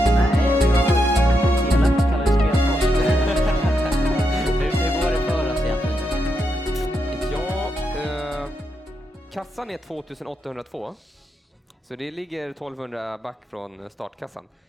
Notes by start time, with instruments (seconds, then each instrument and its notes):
Already playing: string section G#3 A#3 C#4, felt piano C#4 F4 G#4 F5, violin section F5
0.05 sub bass A#1, synth arpeggio sound D#4, felt piano G#4, shaker
0.20 synth arpeggio sound F4
0.33 felt piano C#4, synth arpeggio sound D#4, violin section C#5, kick, shaker
0.47 synth arpeggio sound D#4
0.60 sub bass A#1, felt piano G#4, synth arpeggio sound D#5, shaker
0.74 synth arpeggio sound D#4, violin section F5, shaker
0.88 felt piano F4, synth arpeggio sound G#4, violin section G#5, kick, shaker
1.03 synth arpeggio sound F4
1.16 sub bass A#1, synth arpeggio sound D#4, violin section C#5, felt piano F5, shaker
1.30 synth arpeggio sound F4
1.43 synth arpeggio sound A#3, felt piano F4, kick
1.57 synth arpeggio sound D#4, shaker
1.70 sub bass A#1, synth arpeggio sound D#3, felt piano C#4, shaker
1.84 synth arpeggio sound F4, shaker
1.98 synth arpeggio sound C#4, felt piano F5, kick, shaker
2.12 synth arpeggio sound F4
2.26 sub bass G#1, synth arpeggio sound D#4, felt piano G#4, shaker
2.39 synth arpeggio sound D#5
2.53 string section D#3 F#4, felt piano C#4, synth arpeggio sound D#4, violin section F5, kick, shaker
2.67 synth arpeggio sound D#4
2.80 sub bass D#1, felt piano F#4, synth arpeggio sound D#5, violin section D#5, shaker
2.94 synth arpeggio sound D#4, shaker
3.08 felt piano D#4, synth arpeggio sound G#4, kick, shaker
3.22 synth arpeggio sound F#4
3.36 sub bass D#1, synth arpeggio sound D#4, violin section C#5, felt piano D#5, shaker
3.50 synth arpeggio sound F4
3.57 violin section F5
3.63 synth arpeggio sound A#3, felt piano D#4, violin section D#5, kick
3.77 synth arpeggio sound D#4, shaker
3.91 sub bass D#1, synth arpeggio sound C#4, felt piano C#4, shaker
4.05 synth arpeggio sound D#4, shaker
4.18 synth arpeggio sound G#4, felt piano D#5, violin section F#5, kick, shaker
4.32 synth arpeggio sound F#4
4.46 sub bass D#1, synth arpeggio sound D#4, felt piano F#4, shaker
4.60 synth arpeggio sound F4
4.74 felt piano C#4, synth arpeggio sound D#4, violin section F5, kick, shaker
4.88 synth arpeggio sound D#4
5.01 sub bass D#1, felt piano F#4, violin section D#5, synth arpeggio sound D#5, shaker
5.15 synth arpeggio sound D#4, shaker
5.28 felt piano D#4, synth arpeggio sound G#4, kick, shaker
5.43 synth arpeggio sound F#4
5.56 sub bass D#1, synth arpeggio sound D#4, violin section C#5, felt piano D#5, shaker
5.70 synth arpeggio sound F4
5.84 synth arpeggio sound A#3, felt piano D#4, violin section D#5, kick
5.98 synth arpeggio sound D#4, shaker
6.11 sub bass D#1, felt piano C#4, synth arpeggio sound C#4, shaker
6.25 synth arpeggio sound D#4, shaker
6.39 synth arpeggio sound G#4, felt piano D#5, violin section F#5, kick, shaker
6.53 synth arpeggio sound F#4
6.66 sub bass D#1, synth arpeggio sound D#4, felt piano F#4, shaker
6.81 synth arpeggio sound F4
6.94 felt piano C#4, synth arpeggio sound D#4, string section D#4, violin section D#5, kick, shaker
7.08 synth arpeggio sound D#4
7.21 sub bass D#1, felt piano F#4, synth arpeggio sound D#5, shaker
7.35 synth arpeggio sound D#4, violin section F#5, shaker
7.48 felt piano D#4, synth arpeggio sound G#4, kick, shaker
7.63 synth arpeggio sound F#4
7.76 sub bass D#1, synth arpeggio sound D#4, felt piano D#5, violin section G#5, shaker
7.91 synth arpeggio sound F4
8.04 synth arpeggio sound A#3, felt piano D#4, violin section F5, kick
8.18 synth arpeggio sound D#4, shaker
8.31 sub bass D#1, felt piano C#4, synth arpeggio sound C#4, violin section D#5, shaker
8.46 synth arpeggio sound D#4, shaker
8.59 synth arpeggio sound G#4, felt piano D#5, kick, shaker
8.73 synth arpeggio sound F#4
8.86 sub bass D#1, synth arpeggio sound D#4, felt piano F#4, shaker
9.01 synth arpeggio sound F4
9.14 felt piano C#4, synth arpeggio sound D#4, violin section C#5, kick, shaker
9.28 synth arpeggio sound D#4
9.42 sub bass D#1, felt piano F#4, synth arpeggio sound D#5, shaker
9.56 synth arpeggio sound D#4, violin section F5, shaker
9.69 felt piano D#4, synth arpeggio sound G#4, kick, shaker
9.84 synth arpeggio sound F#4
9.96 sub bass D#1, synth arpeggio sound D#4, felt piano D#5, violin section D#5, shaker
10.11 synth arpeggio sound F4
10.25 synth arpeggio sound A#3, felt piano D#4, kick
10.39 synth arpeggio sound D#4, shaker
10.51 sub bass C#2, synth arpeggio sound C#4, felt piano C#4, shaker
10.66 synth arpeggio sound D#4, shaker
10.79 synth arpeggio sound G#4, felt piano D#5, kick, shaker
10.93 synth arpeggio sound F#4
11.07 sub bass D#1, synth arpeggio sound D#4, felt piano F#4, shaker
11.21 synth arpeggio sound F4